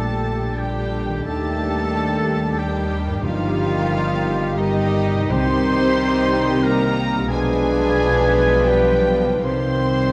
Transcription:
Already playing: A#1 A#2 D3 G3 A3 A#3 D4 G4 A4 A5
0.53 D3 G3 D4 G4 G5
0.57 G3 G4
1.08 D#3
1.13 G3
1.17 D4
1.22 D#3 G3 A3 G4 A5
1.26 D#2 G3 D4 G4 A4
2.57 D#3 G3 D4 G4 G5
3.06 G2
3.10 A#3
3.15 D#4
3.19 G1 G2 F3 G3 D#4 G4 F5
3.24 D#3 D#4 F4
4.56 D#3 G3 D#4 G4 D#5
5.13 C3
5.18 C4
5.22 D#4
5.26 D#3 C4 G4 C5 C6
5.30 C2 C3 G3 D#4 G4 C5
6.63 A#3 A#4 A#5
7.13 B2
7.18 D4
7.22 F4
7.28 B1 B2 F3 G#3 B3 D4 F4 G#4 B4 G#5
8.66 G3 G4 G5
9.25 C3
9.30 C4
9.34 D#4
9.39 G3 G4
9.43 C2 C3 D#3 C4 G4 C5 C6

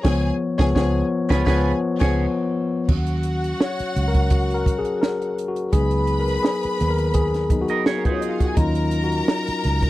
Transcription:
0.03 C#2 F3 B3 G#4 C#5 G#5, kick, snare, crash
0.58 C#2 F3 B3 G#4 C#5 G#5, kick, snare
0.75 C#2 F3 B3 G#4 C#5 G#5, kick, snare
1.29 C#2 F3 B3 F4 G#4 B4 C#5 G#5, kick, snare
1.46 C#2 F3 B3 F4 G#4 B4 C#5 G#5, kick, snare
2.00 C#2 F3 B3 G#4 C#5 G#5, kick, snare, crash
2.87 D#2 F#3 C#4 F#4 F#5, kick, crash
3.07 closed hi-hat
3.23 closed hi-hat
3.44 closed hi-hat
3.60 C#5, snare
3.79 muted fingered electric bass stroke, closed hi-hat
3.96 C#2 F#3 C#4 F#4, closed hi-hat
4.08 A#4
4.14 kick, closed hi-hat
4.30 F#4, kick, closed hi-hat
4.50 A#4, closed hi-hat
4.66 kick, closed hi-hat
4.78 G#4
4.85 closed hi-hat
5.02 A#4, snare
5.22 closed hi-hat
5.38 closed hi-hat
5.48 F#4
5.56 closed hi-hat
5.73 C#2 F#3 B3 D#4 G#4 B4 B5, kick, closed hi-hat
5.91 closed hi-hat
6.07 closed hi-hat
6.20 A#4
6.28 closed hi-hat
6.43 G#4, snare
6.63 muted fingered electric bass stroke, closed hi-hat
6.80 D#2, snare, closed hi-hat
6.90 A#4
6.98 closed hi-hat
7.14 G#4, kick, closed hi-hat
7.34 snare, closed hi-hat
7.50 F#3 B3 D#4, kick, closed hi-hat
7.61 F#4
7.68 A#4 D#5, closed hi-hat
7.86 G#4 C#5, snare
7.96 A#3 A#4
8.04 B3 D#4 G#4 B4, kick, closed hi-hat
8.09 C#4 F4 C#5
8.21 D#4 D#5, closed hi-hat
8.31 F4 F5
8.40 F#4 F#5, kick, closed hi-hat
8.49 G#4 G#5
8.56 D#2 F#3 C#4 D#4 F4 A#4 A#5, kick, closed hi-hat
8.75 closed hi-hat
8.91 closed hi-hat
9.04 F#4
9.12 closed hi-hat
9.28 snare
9.47 muted fingered electric bass stroke, closed hi-hat
9.64 C#2, snare, closed hi-hat
9.82 kick, closed hi-hat

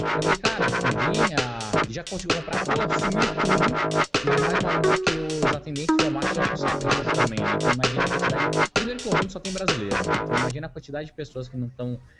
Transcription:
0.00 G#1
0.22 open hi-hat
0.35 closed hi-hat
0.45 kick, snare, closed hi-hat
0.58 A#1
0.68 kick, open hi-hat
0.81 closed hi-hat
0.91 G#1, kick, closed hi-hat
1.14 open hi-hat
1.27 closed hi-hat
1.37 kick, snare, closed hi-hat
1.61 open hi-hat
1.73 G#1, closed hi-hat
1.84 kick, closed hi-hat
2.07 open hi-hat
2.19 closed hi-hat
2.30 kick, snare, closed hi-hat
2.53 B1, kick, open hi-hat
2.65 F#1, closed hi-hat
2.76 G#1, kick, closed hi-hat
2.99 kick, open hi-hat
3.12 G#1, closed hi-hat
3.22 kick, snare, closed hi-hat
3.35 G#1
3.45 open hi-hat
3.58 closed hi-hat
3.68 G#1, kick, closed hi-hat
3.91 open hi-hat
4.04 closed hi-hat
4.14 kick, snare, closed hi-hat
4.27 A#1 G#4
4.37 G#4, kick, open hi-hat
4.50 closed hi-hat
4.60 G#1, kick, closed hi-hat
4.84 F#4, open hi-hat
4.96 closed hi-hat
5.07 kick, snare, closed hi-hat
5.30 open hi-hat
5.42 G#1, closed hi-hat
5.53 kick, closed hi-hat
5.76 open hi-hat
5.89 D#4, closed hi-hat
5.99 D#4, kick, snare, closed hi-hat
6.22 B1, kick, open hi-hat
6.35 B1, closed hi-hat
6.45 kick, closed hi-hat
6.58 F#1
6.68 kick, open hi-hat
6.81 closed hi-hat
6.91 kick, snare, closed hi-hat
7.04 G#1
7.14 open hi-hat
7.27 closed hi-hat
7.37 G#1, kick, closed hi-hat
7.60 open hi-hat
7.73 closed hi-hat
7.83 kick, snare, closed hi-hat
7.96 A#1
8.07 kick, open hi-hat
8.19 closed hi-hat
8.30 G#1, kick, closed hi-hat
8.53 open hi-hat
8.66 closed hi-hat
8.76 kick, snare, closed hi-hat
8.99 open hi-hat
9.12 G#1, closed hi-hat
9.22 kick, closed hi-hat
9.45 open hi-hat
9.58 closed hi-hat
9.68 kick, snare, closed hi-hat
9.91 B1, kick, open hi-hat
10.04 G#1, closed hi-hat
10.14 kick, closed hi-hat
10.37 kick, open hi-hat

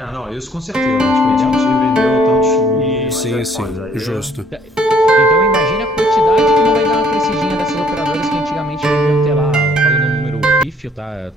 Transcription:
0.74 C4
1.00 D4
1.53 D4
1.96 A3
4.77 A4
4.90 A4
5.08 C5
5.54 D5
5.98 A4
6.38 D4
6.47 D4
6.56 D4
6.65 D4
6.75 D4
6.85 D4
6.93 D4
7.04 D4
7.13 D4
7.23 D4
7.32 D4
7.41 D4
7.50 D4
7.59 D4
7.68 D4
7.77 D4
7.88 D4
7.97 D4
8.05 D4
8.14 D4
8.23 D4
8.31 D4
8.83 D3 D5
9.54 F5
9.76 G5
10.43 C5

